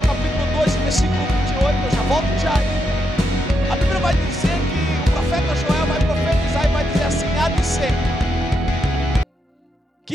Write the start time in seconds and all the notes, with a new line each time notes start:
0.02 F#1 F#3 B3 D#4 F#4 B4 D#5 F#5 D#6, kick, crash
0.10 D#5
0.16 D#5
0.25 D#5
0.33 E1 F#3 B3 D#4 D#5
0.38 F#4 D#5
0.48 D#4 F#4 D#5
0.53 B3 D#5
0.62 F#3 D#5
0.67 F#1 B3 D#4 F#4 D#5, snare, crash
0.79 D#4 F#4 D#5
0.83 B3 D#5
0.96 F#2 F#5, muted distorted electric guitar stroke, kick
1.04 F#5
1.13 B3 D#4 F#4 F#5
1.19 F#5
1.27 F#1 F#3 B3 D#4 F#5, kick, crash
1.31 F#4 F#5
1.42 D#4 F#4 F#5
1.47 B3 F#5
1.57 F#3 B3 F#5
1.61 F#1 D#4 F#4, kick
1.66 F#5
1.73 F#4 F#5
1.77 B3 D#4 F#5
1.88 F#1 F#3 B3 F#5
1.93 D#4 F#4 F#5, snare, crash
2.04 F#4 F#5
2.09 B3 D#4 F#5
2.19 F#1 F#3 E5 F#5
2.25 B3 D#4 F#4
2.39 B3 D#4 F#4
2.54 F#1 F#3 B3 D#4 F#4 D#5, kick, crash
2.61 D#5
2.68 D#5
2.75 D#5
2.84 F#1 F#3 B3 D#5
2.88 D#4 F#4 D#5
2.99 F#4 D#5
3.04 B3 D#4 D#5
3.17 F#1 F#3 B3 D#4 F#4, snare, crash
3.34 B3 D#4 F#4
3.49 F#1 C#5, muted distorted electric guitar stroke, kick
3.56 C#5
3.64 D#4 F#4 C#5
3.68 B3 C#5
3.78 E1 F#3 B3 C#5, kick, crash
3.82 D#4 F#4 C#5
3.94 F#4 C#5
3.98 B3 D#4 C#5
4.11 F#3 B3 D#4 F#4, kick
4.27 B3 D#4 F#4
4.43 F#1 F#3 B3 D#4 F#4, snare, crash
4.60 B3 D#4 F#4
4.74 D#2 F#3 B3 D#4 F#4
4.90 B3 D#4 F#4
5.06 E1 E3 B3 E4 G#4 B4, kick, crash
5.15 B4
5.22 B4
5.29 B4
5.37 C#2 E3 B3 E4 G#4 B4
5.45 B4
5.52 E4 G#4 B4
5.56 B3 B4
5.67 E1 E3 B3 B4, snare, crash
5.71 E4 G#4 B4
5.81 B4
5.86 B3 E4 G#4 B4
5.96 B4 D#5
6.01 E2, muted distorted electric guitar stroke, kick
6.15 B3 E4 G#4
6.28 E3 B3 E5, kick, crash
6.33 E1 E4 G#4 E5
6.43 G#4 E5
6.48 B3 E4 E5
6.59 E3 B3 E5
6.64 E1 E4 G#4 E5, kick
6.75 G#4 E5
6.80 B3 E4 E5
6.90 E3 E5
6.95 E1 B3 E4 G#4 E5, snare, crash
7.05 E5
7.10 B3 E4 G#4 E5
7.21 E5
7.25 E1 E3 B3 E4 G#4 E5
7.37 G#4 E5
7.42 B3 E4 E5
7.52 E5 F#5
7.56 E1 E3 B3 E4 G#4, kick
7.63 F#5
7.71 F#5
7.79 F#5
7.86 E3 F#5, kick
7.90 E1 B3 E4 G#4 F#5
8.01 G#4 F#5, kick
8.06 B3 E4 F#5
8.18 E1 E3 B3 F#5, kick
8.22 E4 G#4 F#5
8.32 G#4 F#5
8.37 B3 E4
8.41 F#5
8.49 F#5, kick
8.53 E1 F#5, muted distorted electric guitar stroke
8.64 G#4 F#5, kick
8.69 B3 E4 F#5
8.79 E3 F#5
8.84 C#2 B3 E4 G#4, kick
8.88 F#5
8.95 G#4 F#5
9.00 B3 E4 F#5
9.10 F#5
9.14 E3 B3 E4 G#4 F#5, kick